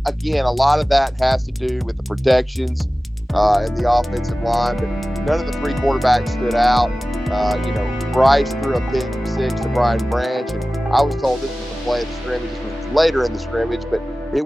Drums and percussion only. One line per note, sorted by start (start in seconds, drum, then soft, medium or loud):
0.08 closed hi-hat medium
0.20 closed hi-hat soft
0.33 kick medium
0.33 closed hi-hat soft
0.57 closed hi-hat medium
0.70 closed hi-hat soft
0.82 kick medium
0.82 closed hi-hat soft
1.07 closed hi-hat medium
1.19 closed hi-hat soft
1.31 kick medium
1.31 closed hi-hat soft
1.56 closed hi-hat medium
1.69 closed hi-hat soft
1.81 kick medium
1.81 closed hi-hat soft
2.06 closed hi-hat medium
2.18 closed hi-hat soft
2.31 kick medium
2.31 closed hi-hat soft
2.56 closed hi-hat medium
2.68 closed hi-hat soft
2.80 kick medium
2.80 closed hi-hat soft
3.05 closed hi-hat medium
3.17 closed hi-hat soft
3.30 kick loud
3.30 closed hi-hat soft
3.55 closed hi-hat medium
3.67 closed hi-hat soft
3.79 kick medium
3.79 closed hi-hat soft
4.04 closed hi-hat medium
4.17 closed hi-hat soft
4.29 kick medium
4.29 closed hi-hat soft
4.54 closed hi-hat medium
4.66 closed hi-hat soft
4.78 kick medium
4.78 closed hi-hat soft
5.03 closed hi-hat medium
5.16 closed hi-hat soft
5.28 kick medium
5.28 closed hi-hat soft
5.53 closed hi-hat medium
5.65 closed hi-hat soft
5.77 kick medium
5.77 closed hi-hat soft
6.02 closed hi-hat medium
6.14 closed hi-hat soft
6.26 kick medium
6.26 closed hi-hat soft
6.51 closed hi-hat medium
6.64 closed hi-hat soft
6.77 kick medium
6.77 closed hi-hat soft
7.01 closed hi-hat medium
7.14 closed hi-hat soft
7.26 kick medium
7.26 closed hi-hat soft
7.51 closed hi-hat medium
7.64 closed hi-hat soft
7.76 kick medium
7.76 closed hi-hat soft
8.01 closed hi-hat medium
8.14 closed hi-hat soft
8.26 kick medium
8.26 closed hi-hat soft
8.51 closed hi-hat medium
8.63 closed hi-hat soft
8.75 kick medium
8.75 closed hi-hat soft
9.01 closed hi-hat medium
9.13 closed hi-hat soft
9.26 closed hi-hat soft
9.50 closed hi-hat medium
9.63 closed hi-hat soft
9.75 closed hi-hat soft
9.99 closed hi-hat medium
10.12 closed hi-hat soft
10.24 closed hi-hat soft
10.49 closed hi-hat medium
10.62 closed hi-hat soft
10.74 closed hi-hat soft
10.99 closed hi-hat medium
11.11 closed hi-hat soft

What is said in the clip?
again, a lot of that has to do with the protections uh, in the offensive line. But None of the three quarterbacks stood out. Uh, you know, Bryce threw a pick six to Brian Branch, and I was told this was the play of the scrimmage. This was later in the scrimmage, but it